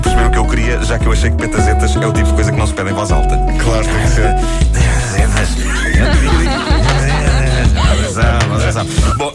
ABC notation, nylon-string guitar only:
X:1
M:4/4
L:1/8
Q:1/4=158
K:G#m
V:1 name="Nylon-string guitar"
F2 D E4 D | F2 E E2 D2 E | F2 D E3 F E | z8 |
z8 | z8 |]